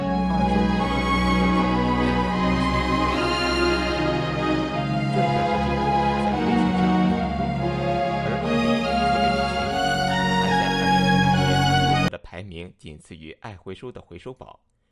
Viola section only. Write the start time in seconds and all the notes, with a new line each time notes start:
0.41 F#3 D#4
1.22 F#3 D#4
1.96 F#3 D#4
2.34 F#3 D#4
2.74 F#3 D#4
3.57 F#3 D#4
4.37 F#3 D#4
5.14 F3 F4
5.93 F3 F4
6.35 A#3 D#4
6.77 A#3 D#4
7.62 F3 F4
8.03 G#3
8.44 A#3
8.85 G#3
9.28 F#3
9.69 C#4 A#4